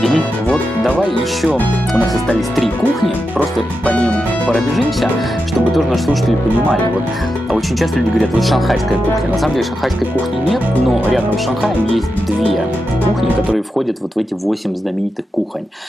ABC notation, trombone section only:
X:1
M:4/4
L:1/8
Q:1/4=213
K:E
V:1 name="Trombone section" clef=bass
z8 | z8 | z8 | z8 |
z6 z [B,,E,]- | [B,,E,]3 [D,F,]3 [E,G,]2 | [E,A,] [C,E,]3 z3 [B,,E,]- | [B,,E,]3 [D,F,]3 [E,G,]2 |
[E,A,] [C,E,]3 z3 [B,,E,]- | [B,,E,]3 [D,F,]3 [E,G,] [E,G,] | [E,A,] [C,E,]3 z3 [B,,E,]- | [B,,E,]3 [D,F,] [E,G,] [D,F,]2 [C,E,] |]